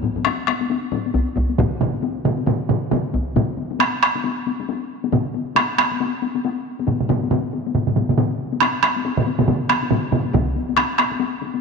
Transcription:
0.03 taiko low-mid, taiko high
0.16 taiko low-mid, taiko high
0.25 taiko rim, taiko high
0.47 taiko rim, taiko high
0.61 taiko high
0.70 taiko high
0.92 taiko low-mid, taiko high
1.06 taiko high
1.14 taiko, taiko high
1.36 taiko, taiko high
1.50 taiko high
1.58 taiko, taiko low-mid, taiko mid, taiko high
1.81 taiko low-mid, taiko mid
1.94 taiko high
2.03 taiko high
2.25 taiko low-mid, taiko mid, taiko high
2.38 taiko high
2.46 taiko low-mid, taiko mid, taiko high
2.69 taiko low-mid, taiko mid, taiko high
2.91 taiko low-mid, taiko mid, taiko high
3.13 taiko, taiko high
3.36 taiko low-mid, taiko mid, taiko high
3.58 taiko high
3.71 taiko high
3.79 taiko rim, taiko high
4.03 taiko rim
4.15 taiko high
4.24 taiko high
4.47 taiko high
4.60 taiko high
4.69 taiko high
5.04 taiko high
5.12 taiko low-mid, taiko mid, taiko high
5.34 taiko high
5.56 taiko rim, taiko high
5.78 taiko rim, taiko high
5.92 taiko high
6.00 taiko high
6.22 taiko high
6.35 taiko high
6.45 taiko high
6.80 taiko high
6.88 taiko low-mid, taiko mid, taiko high
7.00 taiko low-mid, taiko mid
7.09 taiko low-mid, taiko mid, taiko high
7.23 taiko high
7.31 taiko low-mid, taiko mid, taiko high
7.53 taiko high
7.67 taiko high
7.75 taiko low-mid, taiko mid, taiko high
7.87 taiko low-mid, taiko mid
7.96 taiko low-mid, taiko mid, taiko high
8.09 taiko low-mid, taiko mid, taiko high
8.18 taiko low-mid, taiko mid, taiko high
8.53 taiko high
8.60 taiko rim, taiko high
8.83 taiko rim, taiko high
8.96 taiko high
9.05 taiko high
9.17 taiko low-mid, taiko mid
9.27 taiko high
9.39 taiko low-mid, taiko mid, taiko high
9.48 taiko low-mid, taiko mid, taiko high
9.69 taiko rim, taiko high
9.83 taiko high
9.91 taiko low-mid, taiko mid, taiko high
10.12 taiko low-mid, taiko mid, taiko high
10.26 taiko high
10.34 taiko, taiko low-mid, taiko mid, taiko high
10.56 taiko high
10.69 taiko high
10.77 taiko rim, taiko high
10.98 taiko rim, taiko high
11.12 taiko high
11.20 taiko high
11.42 taiko high
11.54 taiko high

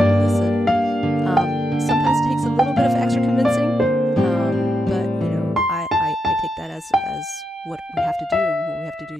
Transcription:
Already playing: D5
0.00 G2 A#3 D4 G4
0.35 D4
0.67 A#3 F5
1.03 D3
1.37 D4 G5
1.72 D3
1.89 A5
2.06 A#5
2.43 A#3
2.59 G5
2.76 A#2 A#3 C4 F4 F5
3.12 C4
3.45 A#3 D5
3.80 D3 C5
4.16 A2 G3 C4 G4
4.52 C4
4.87 G3
5.21 E3
5.56 C6
5.91 A5
6.25 A5
6.94 G5
7.97 F5
8.32 E5

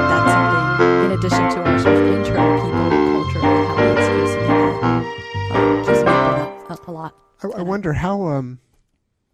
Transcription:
Already playing: F1 A3 C4 D4 F4 C5 C6 F6
0.17 A1
0.25 A#1 C4 F4 A4
0.59 C2
0.79 F2
1.12 A1
1.31 C4 F4 A4
1.65 F1 A3 C4 F4
1.75 G#1
1.84 G1 G2 G3 A#3 D4 A#4 C5 C6
2.28 A1
2.37 A#1 D4 G4 A#4
2.71 G1 E2
2.90 D2
3.07 muted fingered electric bass stroke
3.24 F1
3.42 G1 D4 G4 A#4
3.76 G#1 D2 G3 A#3 D4 A#4
3.95 G1 G2 G3 A#3 D4 A#4
4.39 A1
4.48 D4 G4 A#4
4.81 A#1 E2
5.01 A#4 A#5
5.18 muted fingered electric bass stroke
5.34 G1
5.54 A1 G2 D4 G4 A#4
5.86 C#2 A#2 G3 A#3 D4 A#4
6.06 C2 C3 G3 D4 E4 G4 C5 D5 G5

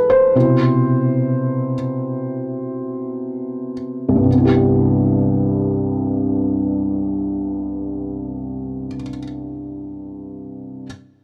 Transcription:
Already playing: A4 B4
0.10 C5
0.35 B2 C3 E4
4.09 C2
4.16 G2
4.24 C3
4.31 B3
4.38 E4
4.45 G4

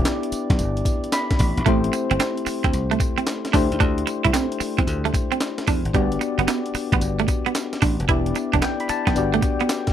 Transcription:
Already playing: B3 D4 E4 G4 D5
0.05 snare, clap, closed hi-hat, tambourine
0.23 closed hi-hat
0.32 muted slap bass stroke, closed hi-hat, tambourine
0.50 B1, kick, snare, closed hi-hat
0.59 G1, closed hi-hat, tambourine
0.77 closed hi-hat
0.85 kick, closed hi-hat, tambourine
1.04 closed hi-hat
1.12 B5, snare, clap, closed hi-hat, tambourine
1.31 kick, snare, closed hi-hat
1.39 A1, kick, open hi-hat, tambourine
1.57 A#1, closed hi-hat
1.66 A1 A3 C4 E4 G4 C5, kick, closed hi-hat
1.84 closed hi-hat
1.93 muted clean electric guitar stroke, closed hi-hat, tambourine
2.11 G1 C4, closed hi-hat
2.20 C4, snare, clap, closed hi-hat, tambourine
2.37 closed hi-hat
2.46 muted slap bass stroke, muted clean electric guitar stroke, open hi-hat, tambourine
2.64 D2 C4, kick, closed hi-hat
2.73 C2, closed hi-hat, tambourine
2.91 A3, closed hi-hat
3.00 muted clean electric guitar stroke, kick, closed hi-hat, tambourine
3.18 C4, closed hi-hat
3.27 snare, clap, closed hi-hat, tambourine
3.45 snare, closed hi-hat
3.53 D2 A3 D4 E4 G4 C5, kick, open hi-hat, tambourine
3.72 D#2, closed hi-hat
3.80 D2 D4, kick, closed hi-hat
3.98 closed hi-hat
4.07 muted clean electric guitar stroke, closed hi-hat, tambourine
4.24 C2 E4, kick, closed hi-hat
4.33 C4, snare, clap, closed hi-hat, tambourine
4.52 closed hi-hat
4.60 muted clean electric guitar stroke, muted slap bass stroke, open hi-hat, tambourine
4.78 E2 C4, kick, closed hi-hat
4.87 D2, closed hi-hat, tambourine
5.05 A3, closed hi-hat
5.14 muted clean electric guitar stroke, kick, closed hi-hat, tambourine
5.32 C4, closed hi-hat
5.40 snare, clap, closed hi-hat, tambourine
5.58 snare, closed hi-hat
5.67 E2 D4, kick, open hi-hat, tambourine
5.85 G#1, closed hi-hat
5.94 G1 G3 B3 D4 F#4 G4 D5, kick, closed hi-hat
6.12 closed hi-hat
6.21 muted clean electric guitar stroke, closed hi-hat, tambourine
6.38 F#1 B3, closed hi-hat
6.48 B3, snare, clap, closed hi-hat, tambourine
6.66 closed hi-hat
6.74 muted slap bass stroke, muted clean electric guitar stroke, open hi-hat, tambourine
6.92 A1 B3, kick, closed hi-hat
7.01 G1, closed hi-hat, tambourine
7.19 A3, closed hi-hat
7.28 muted clean electric guitar stroke, kick, closed hi-hat, tambourine
7.46 B3, closed hi-hat
7.55 snare, clap, closed hi-hat, tambourine
7.73 snare, closed hi-hat
7.82 A1 D4, kick, open hi-hat, tambourine
8.00 F1, closed hi-hat
8.08 E1 B3 D4 E4 G4 D5, kick, closed hi-hat
8.26 closed hi-hat
8.35 muted clean electric guitar stroke, closed hi-hat, tambourine
8.53 E1 D4, kick, closed hi-hat
8.62 B3 G5, snare, clap, closed hi-hat, tambourine
8.80 B5, closed hi-hat
8.89 A5, muted slap bass stroke, muted clean electric guitar stroke, closed hi-hat, tambourine
9.07 B1 B3 G5, kick, snare, closed hi-hat
9.15 G1 B3 D4 F#4 G4 D5, closed hi-hat, tambourine
9.34 A3, closed hi-hat
9.42 muted clean electric guitar stroke, kick, closed hi-hat, tambourine
9.60 B3, closed hi-hat
9.69 snare, clap, closed hi-hat, tambourine
9.87 kick, snare, closed hi-hat

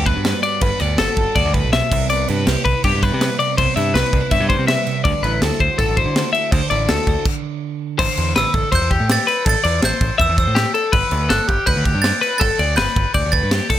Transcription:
Already playing: D2 G2 G3 F#4 A4
0.06 B3 B4, kick, crash
0.16 G2
0.25 G3, snare, crash
0.43 B3 D5, crash
0.61 G1 G2 B4, kick, crash
0.80 D2 B3 D5, crash
0.98 G1 F#4 A4, snare, crash
1.17 G1 A4, kick, crash
1.35 D2 F#4 D5, kick, crash
1.45 D2
1.54 A2 B4, kick, crash
1.64 B1
1.73 B2 E5, snare, crash
1.92 C2 C3, kick, crash
2.10 B3 D5, crash
2.28 G2 E4 B4, crash
2.47 C2 G4 B4, snare, crash
2.65 C2 E4 B4, kick, crash
2.84 G2 B3 G4, kick, crash
2.95 G2
3.03 G3 B4, kick, crash
3.14 C3
3.21 B3, snare, crash
3.38 C3 D5, crash
3.58 C2 B3 C5, kick, crash
3.76 G2 E4 E5, crash
3.94 C2 B4, snare, crash
4.04 snare
4.13 C2 D4, kick, crash
4.21 E4
4.31 G2 B3 E5, kick, crash
4.40 G2
4.49 G3 C5, kick, crash
4.59 C3
4.67 B3 E5, snare, crash
4.86 C3, crash
5.04 D2 D3 D5, kick, crash
5.23 A1 E4 B4, crash
5.42 D2 F#4 A4, snare, crash
5.52 snare
5.60 D2 C5, kick, crash
5.78 A1 F#4 A4, kick, crash
5.88 A1
5.97 E4 C5, kick, crash
6.06 D3
6.16 A3, snare, crash
6.33 E4 E5, crash
6.51 D2 D3 C5, kick, crash
6.70 A1 E4 D5, crash
6.89 D2 F#4 A4, snare, crash
7.07 D2 C5, kick, crash
7.25 kick, crash
7.99 A1 C5, kick, crash
8.17 E2, crash
8.36 A1 B4 E6, snare, crash
8.45 snare
8.54 A1 A4, kick, crash
8.72 E2 C5 G6, kick, crash
8.81 E2
8.90 G4, kick, crash
9.00 A2
9.09 A6, snare, crash
9.27 B4, crash
9.45 A1 A4, kick, crash
9.49 A6
9.64 E2 D5, crash
9.81 A1 C5 G6, snare, crash
10.01 A1, kick, crash
10.18 E2 E5 E6, kick, crash
10.29 E2
10.37 C5 E6, kick, crash
10.47 A2
10.55 G4, snare, crash
10.74 A4, crash
10.92 G1 B4, kick, crash
11.11 D2, crash
11.29 G1 A4 F#6, snare, crash
11.48 G1 G4, kick, crash
11.66 D2 B4 G6, kick, crash
11.76 D2
11.85 G4, kick, crash
11.95 G2
12.02 A6, snare, crash
12.21 B4, crash
12.38 G1 A4 A6, kick, crash
12.59 D2 D5, crash
12.76 G1 B4 G6, snare, crash
12.87 snare
12.96 G1, kick, crash
13.14 D2 D5 G6, kick, crash
13.25 D2
13.32 B4 A6, kick, crash
13.43 G2
13.51 G4, snare, crash
13.70 C2 A4, kick, crash

